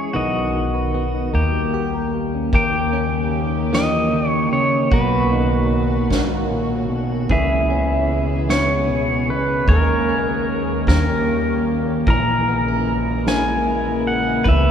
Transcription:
0.00 0.10 E2 medium
0.00 0.14 E3 medium
0.00 0.23 G#3 soft
0.00 0.23 C#4 soft
0.00 0.11 G#4 medium
0.00 0.14 G#4 medium
0.00 0.23 G#4 medium
0.00 0.11 C#5 medium
0.13 1.31 B1 medium
0.13 1.28 B2 medium
0.13 1.42 D#3 medium
0.13 1.34 F#4 medium
0.13 0.73 B4 medium
0.13 1.70 D#5 medium
0.33 1.33 F#3 medium
0.54 0.93 F#4 soft
0.74 1.29 B4 medium
0.94 1.33 B3 soft
0.94 1.29 F#4 medium
1.14 1.29 D#4 soft
1.33 2.51 D#2 medium
1.33 2.48 D#3 medium
1.33 2.52 A#3 medium
1.33 2.10 G4 medium
1.33 1.93 A#4 medium
1.53 2.48 G3 medium
1.74 2.61 G4 medium
1.74 2.13 G4 medium
1.94 2.49 A#4 medium
2.14 2.49 G4 soft
2.35 2.49 C#4 medium
2.53 4.88 D#2 medium
2.53 4.90 C#3 medium
2.53 3.73 D#3 medium
2.53 4.89 G3 medium
2.53 3.72 A#3 medium
2.53 7.25 C#4 medium
2.53 4.89 D#4 medium
2.53 4.90 G4 medium
2.53 5.00 G4 medium
2.53 4.88 A#4 medium
2.53 3.77 G5 loud
2.53 kick medium
2.53 ride medium
2.93 5.00 C#4 medium
2.93 ride medium
3.33 ride soft
3.73 4.12 E3 medium
3.73 4.91 A#3 medium
3.73 4.29 D#5 medium
3.73 snare medium
3.73 ride medium
4.12 4.52 D#3 medium
4.12 ride soft
4.29 4.49 C#5 medium
4.52 4.92 C#3 medium
4.52 4.93 C#5 medium
4.52 ride medium
4.92 7.26 B1 medium
4.92 6.10 B2 medium
4.92 7.28 D#3 medium
4.92 7.28 F#3 medium
4.92 6.10 A#3 medium
4.92 7.37 F#4 medium
4.92 7.25 F#4 medium
4.92 7.29 F#4 medium
4.92 6.08 B4 medium
4.92 kick medium
5.31 7.38 D#4 medium
5.31 ride medium
5.71 ride medium
6.11 6.49 G#2 medium
6.11 7.38 A#3 medium
6.11 kick medium
6.11 snare medium
6.11 ride medium
6.50 6.89 A#2 medium
6.50 ride soft
6.89 7.29 B2 medium
6.89 ride medium
7.29 9.64 C#2 medium
7.29 9.27 C#3 medium
7.29 9.66 C#3 medium
7.29 9.68 E3 medium
7.29 9.66 E3 medium
7.29 9.63 G#3 medium
7.29 10.85 G#3 medium
7.29 9.66 B3 medium
7.29 9.66 E4 medium
7.29 9.64 E4 medium
7.29 9.75 G#4 medium
7.29 9.65 B4 medium
7.29 8.50 E5 loud
7.29 kick medium
7.29 ride medium
7.70 10.09 C#4 medium
7.70 ride medium
8.09 ride medium
8.49 9.68 B3 medium
8.49 9.31 C#5 medium
8.49 snare medium
8.49 ride medium
8.88 9.28 B2 medium
8.88 ride soft
9.28 9.68 C#3 medium
9.28 9.70 B4 medium
9.28 ride medium
9.67 10.85 D#2 medium
9.67 10.83 D#3 medium
9.67 12.06 D#3 medium
9.67 10.83 G#3 medium
9.67 10.88 A#3 medium
9.67 14.43 A#3 medium
9.67 10.89 C#4 medium
9.67 12.06 C#4 medium
9.67 10.89 D#4 medium
9.67 10.87 G#4 medium
9.67 10.89 G#4 medium
9.67 10.84 A#4 medium
9.67 10.84 C#5 medium
9.67 kick medium
9.67 ride medium
10.07 12.48 C#4 medium
10.07 ride medium
10.47 ride soft
10.87 12.05 D#2 medium
10.87 12.03 D#3 medium
10.87 12.03 G3 medium
10.87 12.07 G3 medium
10.87 12.16 A#3 medium
10.87 13.27 C#4 medium
10.87 12.04 G4 medium
10.87 12.08 G4 medium
10.87 11.64 A#4 medium
10.87 12.04 A#4 medium
10.87 kick medium
10.87 snare medium
10.87 ride medium
11.27 ride soft
11.67 ride medium
12.07 14.41 A#1 medium
12.07 14.41 A#2 medium
12.07 14.71 C#3 medium
12.07 14.71 E3 medium
12.07 14.45 E3 medium
12.07 14.71 G#3 medium
12.07 14.71 E4 medium
12.07 13.28 G#4 medium
12.07 14.53 A#4 medium
12.07 13.24 A#5 medium
12.07 kick medium
12.07 ride medium
12.47 12.68 B3 medium
12.47 ride medium
12.68 14.54 C#4 soft
12.87 ride medium
13.26 14.54 A#3 medium
13.26 14.50 C#4 medium
13.26 13.66 E4 medium
13.26 14.46 G#4 medium
13.26 14.03 G#5 medium
13.26 snare medium
13.26 ride medium
13.66 14.41 E4 medium
13.66 ride soft
14.06 14.47 F#5 medium
14.06 ride medium
14.44 14.71 C#2 medium
14.44 14.71 C#3 medium
14.44 14.71 E3 medium
14.44 14.71 B3 medium
14.44 14.71 B4 loud
14.44 14.71 B4 medium
14.44 kick medium
14.44 ride medium
14.49 14.71 E5 medium

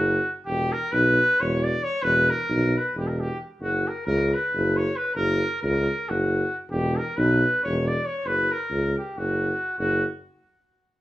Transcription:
0.00 0.18 F#1 loud
0.00 0.31 F#4 medium
0.45 0.72 E1 medium
0.45 0.74 G4 loud
0.72 0.93 A#4 loud
0.92 1.19 B1 loud
0.92 1.42 B4 loud
1.40 1.74 E1 loud
1.40 1.65 C#5 loud
1.63 1.85 D5 loud
1.83 2.04 C#5 loud
2.02 2.29 E1 loud
2.02 2.31 B4 loud
2.30 2.79 A#4 loud
2.49 2.75 B1 loud
2.77 2.97 B4 medium
2.96 3.30 E1 medium
2.96 3.09 G4 medium
3.07 3.21 A#4 medium
3.20 3.38 G4 loud
3.60 3.86 F#1 medium
3.60 3.89 F#4 medium
3.88 4.06 A#4 medium
4.06 4.32 C#2 loud
4.06 4.35 A#4 loud
4.34 4.78 B4 medium
4.54 4.88 F#1 loud
4.77 4.98 C#5 medium
4.96 5.15 B4 medium
5.15 5.41 F#1 loud
5.15 5.59 A#4 loud
5.62 5.88 C#2 loud
5.62 6.10 A#4 loud
6.09 6.43 F#1 loud
6.09 6.56 F#4 medium
6.71 6.96 E1 loud
6.71 6.99 G4 loud
6.97 7.18 A#4 loud
7.17 7.43 B1 loud
7.17 7.63 B4 loud
7.64 7.98 E1 loud
7.64 7.89 C#5 loud
7.87 8.07 D5 loud
8.05 8.28 C#5 medium
8.24 8.50 F#1 medium
8.24 8.53 B4 loud
8.52 8.97 A#4 loud
8.71 8.96 C#2 loud
8.98 9.19 G4 medium
9.17 9.51 F#1 medium
9.17 9.78 F#4 medium
9.78 10.03 F#1 loud
9.78 10.04 F#4 medium

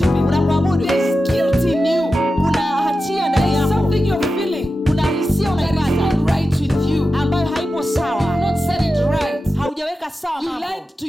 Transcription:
0.01 0.77 F#1 loud
0.01 3.32 F#3 medium
0.01 3.33 B3 medium
0.01 3.34 C#4 medium
0.01 cajon bass loud
0.07 3.35 E4 medium
0.07 3.35 G#4 medium
0.45 cajon slap soft
0.89 1.07 B3 medium
0.89 1.07 E4 medium
0.89 1.07 G#4 medium
0.89 1.75 C#5 medium
0.89 1.08 C#5 loud
0.89 cajon slap medium
1.29 muted fretless electric bass stroke soft
1.29 cajon bass medium
1.53 1.69 B1 medium
1.53 cajon bass medium
1.71 2.13 E5 loud
1.71 cajon slap soft
1.97 cajon slap soft
2.12 2.28 B3 medium
2.12 2.28 E4 medium
2.12 2.28 G#4 medium
2.12 2.29 C#5 medium
2.12 2.58 A#5 medium
2.12 muted fretless electric bass stroke soft
2.12 cajon bass medium
2.37 2.52 F#1 medium
2.37 cajon slap soft
2.54 2.99 G#5 medium
2.54 cajon slap medium
2.96 3.80 G5 loud
2.96 cajon slap soft
3.21 cajon slap soft
3.35 4.11 G1 loud
3.35 6.65 G3 medium
3.35 6.66 C4 medium
3.35 6.67 D4 medium
3.35 cajon bass loud
3.41 6.68 F4 medium
3.41 6.69 A4 medium
3.79 cajon slap soft
4.03 cajon slap soft
4.21 4.40 C4 medium
4.21 4.40 F4 medium
4.21 4.40 A4 medium
4.21 4.41 D5 medium
4.21 cajon slap loud
4.62 muted fretless electric bass stroke soft
4.62 cajon slap soft
4.86 5.02 G#1 medium
4.86 cajon bass medium
5.04 5.23 C4 medium
5.04 5.23 F4 medium
5.04 5.24 A4 medium
5.04 5.24 D5 medium
5.04 cajon bass loud
5.29 5.46 G1 medium
5.29 cajon slap soft
5.45 5.67 F1 medium
5.45 cajon bass medium
5.70 6.07 F1 medium
5.70 cajon slap soft
5.87 6.06 C4 medium
5.87 6.07 F4 medium
5.87 6.07 A4 medium
5.87 6.07 D5 medium
5.87 cajon slap soft
6.10 6.27 A1 medium
6.10 cajon slap medium
6.28 6.66 F#1 medium
6.28 cajon bass loud
6.52 cajon bass medium
6.68 7.44 G1 medium
6.68 9.57 G3 medium
6.68 9.58 C4 medium
6.68 9.59 D4 medium
6.68 cajon bass loud
6.74 9.60 F4 medium
6.74 9.60 A4 medium
7.12 cajon slap soft
7.55 7.98 A4 medium
7.55 cajon slap medium
7.96 8.82 F5 loud
7.96 muted fretless electric bass stroke soft
7.96 cajon bass medium
8.20 8.72 F1 medium
8.20 cajon bass medium
8.38 cajon slap soft
8.79 9.16 G#1 medium
8.79 9.21 D5 medium
8.79 cajon bass medium
9.04 cajon slap soft
9.21 9.36 D5 medium
9.21 muted fretless electric bass stroke soft
9.21 cajon slap medium
9.46 9.61 G1 medium
9.62 9.69 G3 soft
9.62 9.69 C4 soft
9.62 9.69 D4 soft
9.62 9.69 F4 soft
9.62 9.69 A4 soft
9.62 9.69 C5 medium
9.62 cajon slap soft

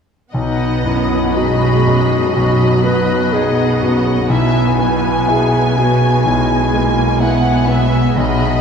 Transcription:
0.33 4.27 B1 soft
0.33 2.32 B1 soft
0.33 4.28 B2 soft
0.33 1.33 B3 soft
0.33 0.88 D#4 soft
0.33 1.33 D#5 soft
0.33 1.34 F#5 soft
0.85 1.67 F#2 soft
0.85 1.39 E4 soft
1.35 2.36 G#3 soft
1.35 2.17 D#4 soft
1.35 2.34 F#4 medium
1.35 4.27 D#5 soft
1.35 2.34 B5 soft
1.86 2.65 F#2 soft
2.35 4.28 B1 soft
2.35 3.34 F#3 soft
2.35 2.85 F#4 soft
2.35 3.32 B5 soft
2.84 3.64 B3 soft
2.84 3.35 B4 soft
3.32 4.29 B3 soft
3.32 4.12 D#4 soft
3.32 3.84 G#4 medium
3.32 4.32 F#5 soft
3.82 4.31 F#2 soft
3.82 4.31 F#4 soft
4.29 6.22 B1 soft
4.29 8.16 B1 soft
4.29 8.16 B2 soft
4.29 6.23 B3 soft
4.29 5.32 E4 soft
4.29 4.79 E5 soft
4.29 6.25 G#5 soft
4.79 5.58 B2 soft
4.79 7.18 G#5 soft
5.28 6.07 E4 soft
5.28 5.78 G#4 medium
5.77 6.55 B2 soft
5.77 6.29 F#4 soft
6.25 8.15 B1 soft
6.25 6.75 G#3 soft
6.25 7.71 E4 soft
6.25 8.15 G#5 soft
6.74 7.50 G#3 soft
6.74 7.23 A#3 soft
7.20 8.20 B3 soft
7.20 7.99 E4 soft
7.20 7.70 F#5 soft
7.68 8.18 B2 soft
7.68 8.19 E5 soft
8.17 8.61 B1 soft
8.17 8.61 B2 soft
8.17 8.61 G#3 soft
8.17 8.61 D#5 soft
8.17 8.61 B5 soft
8.21 8.61 B3 soft

